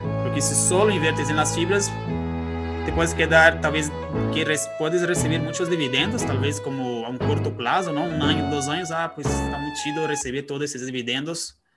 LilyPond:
<<
  \new Staff \with { instrumentName = "Violin" } { \time 4/4 \key a \major \tempo 4 = 118 cis''4 r8 b'4. a'4 | gis'2. cis''16 a'16 b'16 cis''16 | cis''8. e''4 d''4 cis''16 b'8. a'16 | b'2 r4 d''16 cis''16 d''16 e''16 |
fis''4. r8 a''4 gis''4 | }
  \new Staff \with { instrumentName = "String section" } { \time 4/4 \key a \major <a cis' gis''>1 | <b e' gis'>1 | <b cis' a'>8 r4. <b cis' a'>8 r4. | <e' fis' gis'>8 r4. <e' fis' gis'>8 r4. |
<cis' fis' a'>8 r4. <cis' fis' a'>8 r4. | }
  \new Staff \with { instrumentName = "Grand piano" } { \clef bass \time 4/4 \key a \major <a,, a, e a cis' a'>1 | <e, e gis b gis'>1 | <a,, a, e b cis' a'>8 r4. <e,, e, e b cis' a'>8 r4 r32 f,,32 fis,,32 g,,32 | <gis,, gis, fis b e' gis'>8 r4. <gis,, gis, fis b e' gis'>8 r4 r32 dis,32 e,32 f,32 |
<fis, fis a cis' a'>8 r4. <cis, cis fis a cis' a'>8 r4. | }
  \new Staff \with { instrumentName = "Double bass" } { \clef bass \time 4/4 \key a \major a,,1 | e,1 | a,,8 r4. e,,8 r4 fis,,8 | gis,,8 r4. gis,,8 r4. |
fis,,8 r4. cis,8 r4. | }
>>